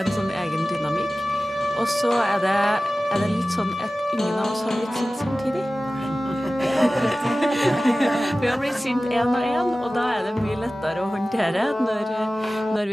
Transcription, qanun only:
0.06 0.12 D5 medium
0.12 0.19 D5 soft
0.19 0.28 D5 medium
0.28 0.36 D5 medium
0.36 0.42 D5 medium
0.43 0.51 D5 soft
0.52 0.59 D5 medium
0.59 0.65 D5 soft
0.66 0.74 D5 medium
0.75 0.82 D5 soft
0.82 0.88 D5 medium
0.88 0.95 D5 soft
0.96 1.03 D5 medium
1.03 1.11 D5 soft
1.11 1.19 D5 medium
1.19 1.27 D5 soft
1.27 1.33 D5 soft
1.33 1.41 D5 soft
1.41 1.49 D5 soft
1.49 1.56 D5 soft
1.56 1.64 D5 soft
1.64 1.70 D5 soft
1.71 1.80 D5 medium
1.80 1.88 D5 soft
1.89 1.95 D5 medium
1.96 2.03 D5 soft
2.03 2.11 D5 soft
2.12 2.17 D5 soft
2.17 2.25 D5 medium
2.25 2.31 D5 soft
2.31 2.39 D5 soft
2.40 2.46 D5 soft
2.47 2.52 D5 soft
2.52 2.59 D5 soft
2.60 2.67 D5 soft
2.67 2.74 D5 soft
2.74 2.81 D5 soft
2.82 2.88 D5 soft
2.89 2.96 D5 soft
2.97 3.05 D5 soft
3.05 3.11 D5 soft
3.11 3.17 D5 soft
3.18 3.24 D5 medium
3.25 3.33 D5 soft
3.33 3.40 D5 medium
3.41 3.50 D5 soft
3.50 3.56 D5 soft
3.57 3.64 D5 soft
3.65 3.71 D5 medium
3.71 3.77 D5 soft
3.78 3.85 D5 medium
3.86 4.84 D5 soft

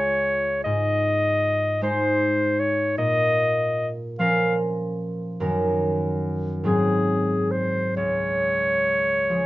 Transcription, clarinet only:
0.00 0.63 C#5 soft
0.64 1.80 D#5 medium
1.83 2.61 C5 medium
2.60 2.97 C#5 soft
2.98 3.89 D#5 medium
4.19 4.55 F5 soft
6.63 7.52 G#4 soft
7.51 7.95 C5 soft
7.96 9.45 C#5 soft

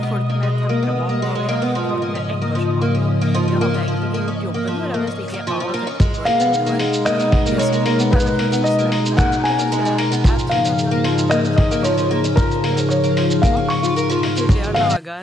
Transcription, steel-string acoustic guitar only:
0.03 0.15 B3 medium
0.29 0.42 A#3 medium
0.43 0.68 G#3 medium
0.69 0.81 A#3 medium
0.82 1.08 B3 medium
1.09 1.21 A#3 medium
1.22 1.34 G#3 medium
1.35 1.47 G#3 medium
1.49 1.61 A#3 medium
1.62 1.74 B3 medium
1.75 2.00 F3 medium
2.02 2.14 A#3 medium
2.15 2.28 C#4 medium
2.41 2.54 A#3 medium
2.55 2.80 F3 medium
2.81 2.93 A#3 medium
2.95 3.20 C#4 medium
3.21 3.34 A#3 medium
3.34 3.47 F3 medium
3.48 3.60 F3 medium
3.61 3.73 A#3 medium
3.74 3.86 C#4 medium
3.88 4.13 F3 medium
4.14 4.26 A#3 medium
4.28 4.40 C#4 medium
4.54 4.67 A#3 medium
4.67 4.93 F3 medium
4.94 5.06 A#3 medium
5.07 5.32 C#4 medium
5.34 5.46 A#3 medium
5.47 5.59 F3 medium
5.60 5.72 F3 medium
5.74 5.85 A#3 medium
5.87 5.99 C#4 medium
6.00 6.25 G#3 medium
6.26 6.38 A#3 medium
6.40 6.52 B3 medium
6.66 6.79 A#3 medium
6.80 7.05 G#3 medium
7.06 7.18 A#3 medium
7.19 7.45 B3 medium
7.46 7.59 A#3 medium
7.59 7.71 G#3 loud
7.72 7.84 G#3 medium
7.86 7.98 A#3 loud
7.99 8.11 B3 loud
8.12 8.38 G#3 medium
8.39 8.51 A#3 medium
8.52 8.65 B3 medium
8.79 8.91 A#3 medium
8.92 9.17 G#3 medium
9.19 9.31 A#3 medium
9.32 9.57 B3 medium
9.58 9.71 A#3 medium
9.72 9.84 G#3 loud
9.85 9.97 G#3 medium
9.98 10.10 A#3 loud
10.12 10.23 B3 loud
10.25 10.50 F3 medium
10.51 10.63 A#3 medium
10.65 10.77 C#4 medium
10.91 11.04 A#3 medium
11.05 11.30 F3 medium
11.31 11.43 A#3 medium
11.44 11.69 C#4 medium
11.71 11.83 A#3 medium
11.84 11.96 F3 loud
11.97 12.09 F3 medium
12.11 12.23 A#3 loud
12.24 12.36 C#4 loud
12.37 12.62 F3 medium
12.64 12.76 A#3 medium
12.77 12.90 C#4 medium
13.04 13.16 A#3 medium
13.17 13.42 F3 medium
13.43 13.55 A#3 medium
13.57 13.69 C#4 medium
13.83 13.95 F4 medium
13.96 14.08 A#4 loud
14.10 14.22 F3 medium
14.23 14.35 F4 medium
14.36 14.48 F3 medium
14.50 14.75 F#3 medium
14.76 14.88 B3 medium
14.90 14.97 D#4 medium

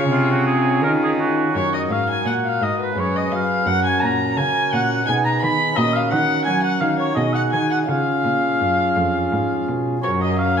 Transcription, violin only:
0.00 0.79 C#5 medium
1.54 1.71 C#5 medium
1.74 1.81 D#5 medium
1.91 2.08 F5 medium
2.10 2.26 G#5 medium
2.27 2.34 F#5 medium
2.45 2.65 F5 medium
2.63 2.80 D#5 medium
2.80 2.99 B4 medium
2.98 3.17 C#5 medium
3.16 3.33 D#5 medium
3.31 3.68 F5 medium
3.67 3.84 F#5 medium
3.84 4.03 G#5 medium
4.01 4.38 A#5 medium
4.37 4.74 G#5 medium
4.73 5.06 F#5 medium
5.07 5.14 G#5 medium
5.25 5.42 A#5 medium
5.42 5.78 B5 medium
5.76 5.97 D#5 medium
5.96 6.13 F5 medium
6.11 6.44 F#5 medium
6.45 6.63 G#5 medium
6.63 6.82 F#5 medium
6.81 6.99 F5 medium
6.99 7.19 C#5 medium
7.17 7.35 D#5 medium
7.35 7.42 F#5 medium
7.52 7.70 G#5 medium
7.71 7.78 F#5 medium
7.88 9.64 F5 medium
10.03 10.11 C#5 medium
10.22 10.38 D#5 medium
10.39 10.59 F5 medium

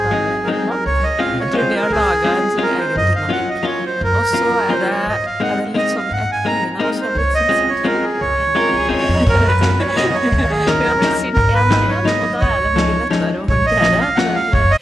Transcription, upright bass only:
0.86 0.97 C#2 medium
1.90 2.02 C#2 medium
2.96 3.07 F#2 medium
4.01 4.13 F#2 medium
5.06 5.18 G#2 medium
6.11 6.23 G#2 medium
7.15 7.27 C#2 medium
8.21 8.33 C#2 medium
8.73 8.89 C#2 medium
8.90 9.08 D#2 medium
9.08 9.24 F2 medium
9.27 9.73 F#2 medium
10.33 10.78 D#2 loud
11.37 11.82 G#1 medium
12.42 12.88 C#2 medium
13.49 13.94 A#1 medium
14.53 14.78 F#1 medium

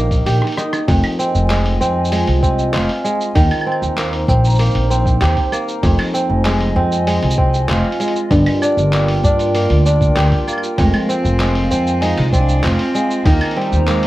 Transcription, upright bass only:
0.00 0.21 A#1 medium
0.27 0.39 A#1 medium
0.88 1.01 F1 loud
1.35 1.76 F1 medium
1.81 2.22 F2 medium
2.27 2.69 C2 medium
2.74 2.86 F1 medium
3.36 3.48 D#2 loud
3.82 4.23 D#2 medium
4.28 4.70 A#1 medium
4.75 5.16 A#1 medium
5.21 5.33 D#2 medium
5.83 5.95 F1 loud
6.30 6.71 F1 medium
6.76 7.17 F2 loud
7.22 7.64 C2 medium
7.69 7.81 F1 medium
8.31 8.43 G1 loud
8.77 9.18 G1 medium
9.24 9.65 G2 medium
9.70 10.11 D2 medium
10.16 10.28 D2 medium
10.78 10.90 F1 loud
11.25 11.66 F1 medium
11.71 12.12 F2 medium
12.18 12.59 C2 medium
12.64 12.76 F1 medium
13.25 13.38 D#2 loud
13.72 14.06 D#2 medium

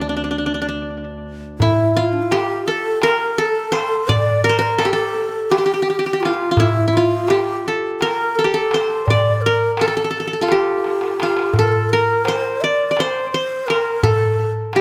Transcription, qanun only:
0.00 0.09 D4 soft
0.00 0.14 E4 medium
0.09 0.16 D4 soft
0.17 0.23 D4 soft
0.24 0.30 D4 soft
0.31 0.38 D4 soft
0.38 0.46 D4 soft
0.46 0.54 D4 soft
0.54 0.61 D4 soft
0.62 0.68 D4 medium
0.69 2.18 D4 soft
1.62 2.03 E4 medium
1.97 3.31 F4 medium
2.32 3.57 G4 medium
2.68 3.09 A4 medium
3.03 3.44 A#4 medium
3.38 4.50 A4 medium
3.72 4.49 C5 medium
4.09 5.07 D5 medium
4.44 4.58 A#4 medium
4.49 5.55 C5 medium
4.59 4.84 A#4 medium
4.78 4.92 A4 medium
4.85 5.51 G4 medium
4.93 6.10 A4 medium
5.51 5.58 G4 medium
5.58 5.65 G4 medium
5.66 5.73 G4 medium
5.74 5.82 G4 medium
5.82 5.89 G4 medium
5.90 5.99 G4 medium
5.99 6.06 G4 medium
6.06 6.13 G4 medium
6.13 7.30 G4 medium
6.25 6.51 F4 medium
6.51 6.66 F4 medium
6.60 6.87 E4 medium
6.88 7.03 E4 medium
6.97 8.32 F4 medium
7.30 8.44 G4 medium
7.68 8.08 A4 medium
8.02 8.45 A#4 loud
8.39 8.53 A4 medium
8.44 9.70 G4 medium
8.54 9.52 A4 medium
8.74 9.80 C5 medium
9.10 10.09 D5 medium
9.46 9.87 A#4 medium
9.81 9.87 A4 medium
9.88 9.96 A4 medium
9.97 10.04 A4 medium
10.04 10.10 A4 medium
10.11 10.19 A4 medium
10.20 10.27 A4 soft
10.27 10.33 A4 medium
10.33 10.41 A4 medium
10.41 11.22 F4 medium
10.41 11.58 A4 medium
10.52 11.77 G4 medium
11.23 12.58 F4 medium
11.59 11.99 A4 medium
11.93 13.06 A#4 medium
12.28 13.00 C5 medium
12.64 12.91 D5 medium
12.91 13.89 D5 medium
13.00 13.34 C5 medium
13.34 14.40 C5 medium
13.70 14.09 A#4 medium
14.03 14.80 A4 medium
14.76 14.80 G4 medium

